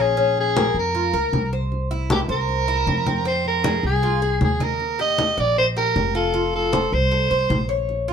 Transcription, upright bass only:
Already playing: A#1
0.74 F2
1.13 C#2
1.33 C2
2.28 C2
2.87 F2
3.83 C2
4.41 D#2
5.38 A#1
5.96 F1
6.92 C2
7.31 C2
7.50 A#1

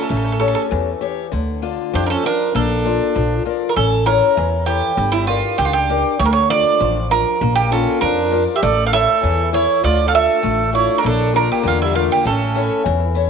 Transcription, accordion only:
Already playing: C#4
1.93 D4
2.05 D4
2.10 C#4
2.25 D4
2.56 D4
7.57 A#3
7.71 C#4
8.02 D4
8.55 G4
8.63 A4
8.86 A4
8.93 A4
9.54 E4
9.83 F4
10.07 A4
10.14 A4
10.75 E4
10.97 D4
11.05 D4
11.35 D4
11.50 A#3
11.65 A#3
11.81 G3
11.97 A3
12.12 A#3
12.27 C#4

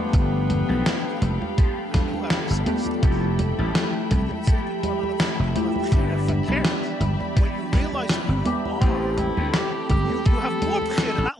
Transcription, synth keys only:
Already playing: F3 A3 B3 D4 G4
0.12 F3 A3 B3 D4 G4
2.66 F3 A3 B3 D4 G4
3.01 F3 A3 E4 G4
5.55 F3 A3 E4 G4
5.90 E3 G3 B3 D4 G4
8.45 E3 G3 B3 D4 G4
8.80 E3 A3 C4 G4

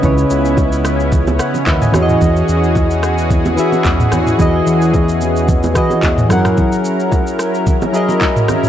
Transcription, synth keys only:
Already playing: C#4 E4 B4 D#5
0.00 C#3 C#4 E4
0.04 B4 C#5
1.40 C#5 F#5
1.67 B4 E5
1.82 D#5 G#5
1.92 E3 E4 F#4 G#4 C#5
2.02 D#5
3.56 E3 E4 F#4 G#4 E5
4.38 E3 E4 F#4 G#4 D#5
5.74 E3 E4 F#4 G#4 D#5
6.29 F#3 E4 G#4 A#4 F#5
7.92 F#3 E4 G#4 A#4 D#5

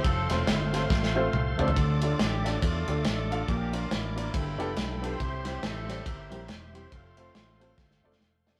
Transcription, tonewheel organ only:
Already playing: C5 C6
0.05 A4 F5
1.77 A4 D5 D6
3.48 A#4
4.34 A4 G5 B5
5.20 G4 C5 E5 C6
6.93 A4 C5 F5

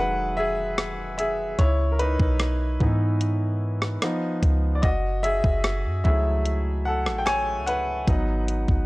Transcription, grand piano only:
Already playing: D#3 F#3 G#3 G#4 D#5 E5 F#5
0.00 B4
0.37 G#4 E5
1.18 G#4 E5
1.59 E4 C#5
1.92 A#4
1.99 D#4 B4
2.81 E3 B3 D#4
4.02 F3 B3 D#4
4.75 D5
4.82 F#4 D#5
5.23 G#4 E5
6.04 F#3 A3 E4 G#4 E5
6.85 A4 F#5
7.18 G5
7.26 C#5 G#5
7.66 B4 F#5
8.08 F#3 B3 D#4

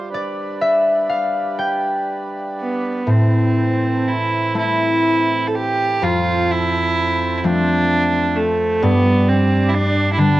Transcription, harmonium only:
Already playing: G3
0.10 D4 B4
3.07 E3 C4 A4
6.00 F3
8.82 G3 D4 D5

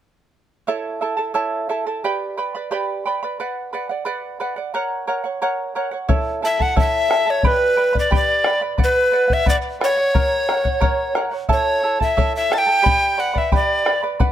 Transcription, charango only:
0.67 E4 A4 C#5 E5 A5
1.01 E4 A4 E5 A5
1.17 E4 A4 A5
1.34 E4 A4 C#5 E5 A5
1.69 E4 A4 E5 A5
1.87 E4 A4 A5
2.04 G4 B4 D5 G5 B5
2.37 B4 D5 G5 B5
2.55 B4 D5 B5
2.71 G4 B4 D5 G5 B5
3.06 B4 D5 G5 B5
3.23 B4 D5 B5
3.40 B4 D5 F#5
3.73 B4 D5 F#5
3.89 D5 F#5
4.05 B4 D5 F#5
4.40 B4 D5 F#5
4.56 D5 F#5
4.74 A#4 C#5 F#5
5.07 A#4 C#5 F#5
5.24 C#5 F#5
5.42 A#4 C#5 F#5
5.75 A#4 C#5 F#5
5.91 C#5 F#5
6.08 E4 A4 C#5 E5 A5
6.42 E4 A4 E5 A5
6.60 E4 A4 A5
6.76 E4 A4 C#5 E5 A5
7.09 E4 A4 E5 A5
7.26 E4 A4 A5
7.44 G4 B4 D5 G5 B5
7.77 B4 D5 G5 B5
7.93 B4 D5 B5
8.11 G4 B4 D5 G5 B5
8.46 B4 D5 G5 B5
8.61 B4 D5 B5
8.78 B4 D5 F#5
9.12 B4 D5 F#5
9.28 D5 F#5
9.46 B4 D5 F#5
9.81 B4 D5 F#5
9.97 D5 F#5
10.14 A#4 C#5 F#5
10.49 A#4 C#5 F#5
10.64 C#5 F#5
10.80 A#4 C#5 F#5
11.15 A#4 C#5 F#5
11.31 C#5 F#5
11.49 E4 A4 C#5 E5 A5
11.83 E4 A4 E5 A5
12.00 E4 A4 A5
12.17 E4 A4 C#5 E5 A5
12.50 E4 A4 E5 A5
12.67 E4 A4 A5
12.82 G4 B4 D5 G5 B5
13.18 B4 D5 G5 B5
13.34 B4 D5 B5
13.52 G4 B4 D5 G5 B5
13.85 B4 D5 G5 B5
14.03 B4 D5 B5
14.20 B4 D5 F#5

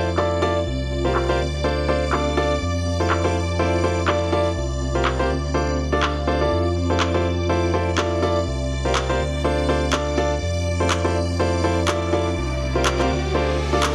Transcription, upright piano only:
0.18 E4 F4 A4 D5
0.42 E4 F4 A4 D5
1.05 F4 G4 A#4 C5
1.29 F4 G4 A#4 C5
1.64 D4 F4 A4 C5
1.88 D4 F4 A4 C5
2.13 D4 F4 A4 D5
2.37 D4 F4 A4 D5
3.00 E4 F4 A4 C5
3.24 E4 F4 A4 C5
3.59 E4 F4 A4 C5
3.84 E4 F4 A4 C5
4.08 E4 F4 A4 D5
4.32 E4 F4 A4 D5
4.95 F4 G4 A#4 C5
5.19 F4 G4 A#4 C5
5.54 D4 F4 A4 C5
5.92 D4 F4 A4 D5
6.27 D4 F4 A4 C5
6.41 E4 F4 A4 D5
6.90 E4 F4 A4 C5
7.14 E4 F4 A4 C5
7.49 E4 F4 A4 C5
7.74 E4 F4 A4 C5
7.98 E4 F4 A4 D5
8.22 E4 F4 A4 D5
8.85 F4 G4 A#4 C5
9.09 F4 G4 A#4 C5
9.44 D4 F4 A4 C5
9.69 D4 F4 A4 C5
9.93 D4 F4 A4 D5
10.17 D4 F4 A4 D5
10.80 E4 F4 A4 C5
11.04 E4 F4 A4 C5
11.39 E4 F4 A4 C5
11.64 E4 F4 A4 C5
11.88 E4 F4 A4 D5
12.13 E4 F4 A4 D5
12.75 F4 G4 A#4 C5
13.00 F4 G4 A#4 C5
13.35 D4 F4 A4 C5
13.73 D4 F4 A4 D5

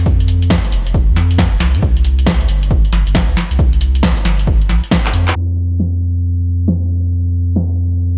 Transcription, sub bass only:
0.00 F2
0.72 F1
1.09 F2
1.53 F1
1.60 C2
1.75 A2
1.82 C2
2.49 G1
2.93 G1
3.07 G1
3.29 C2
3.51 C2
4.25 G1
4.69 A#1
5.13 F2
5.36 F2

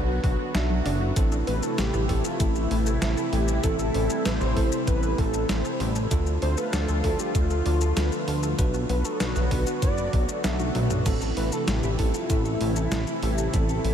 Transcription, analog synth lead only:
Already playing: F#4
1.47 B4
1.63 A4
1.79 G4
2.25 F4
2.40 E4
3.02 E4
3.33 G4
3.64 A4
4.25 C5
4.87 B4
5.19 A4
5.49 C5
6.42 C5
6.58 B4
6.73 A4
7.20 G4
7.35 F4
7.97 B4
8.90 B4
9.05 A4
9.20 B4
9.82 D5
11.37 B4
11.53 A4
11.68 G4
12.14 F4
12.30 E4
12.92 E4
13.23 G4
13.53 A4

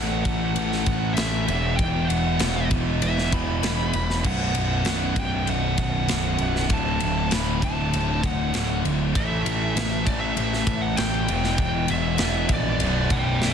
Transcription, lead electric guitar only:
Already playing: F#5
0.23 F#5
1.14 E5
1.76 G5
2.09 F#5
3.03 E5
3.33 B5
4.26 F#5
5.20 G5
5.50 F#5
5.79 F#5
6.73 A5
7.33 B5
7.64 A5
8.26 F#5
9.17 E5
10.06 D5
10.20 E5
10.81 F#5
10.96 G5
11.60 G5
11.90 E5
12.53 D5
13.12 G5

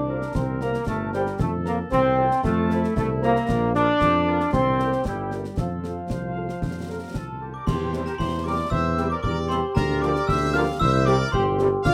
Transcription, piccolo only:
Already playing: D6
0.35 C6
0.61 A#5
0.87 A5
1.13 G5
1.39 A5
1.65 A#5
1.91 C6
2.45 A5
2.96 A5
3.22 A#5
3.75 D6
4.53 C6
5.06 G5
5.58 F5
7.15 A5
7.54 D6
7.67 C6
8.05 A#5
8.19 C6
8.45 D6
8.71 E6
9.11 D6
9.23 D6
9.49 C6
9.75 A#5
10.02 D6
10.27 E6
10.53 F6
10.79 E6
11.05 D6
11.32 C6
11.85 F6

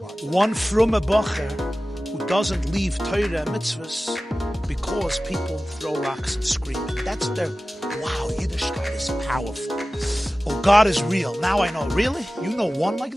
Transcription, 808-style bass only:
0.79 F#1
0.89 C#2
1.26 C#2
1.59 G#1
1.96 B1
2.53 A#1
3.14 A#1
3.46 A#2
4.31 D#2
4.54 A#1
4.64 D#1
5.01 D#1
5.34 D#2
5.71 C#2
6.28 G#1
6.89 G#1
7.21 G#2
8.29 F#1
8.38 C#2
8.76 C#2
9.09 G#1
9.46 B1
10.03 A#1
10.64 A#1
10.96 A#2
11.90 A#1
12.04 D#2

